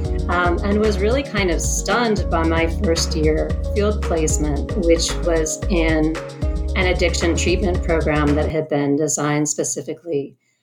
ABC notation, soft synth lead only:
X:1
M:4/4
L:1/16
Q:1/4=113
K:Dbmix
V:1 name="Soft synth lead"
G z2 A z2 G d d z2 B z2 B z | d z2 B z2 d B B z2 d z2 B z | A z2 B z2 A e e z2 d z2 d z | e z2 d z2 e d d z2 e z2 e z |]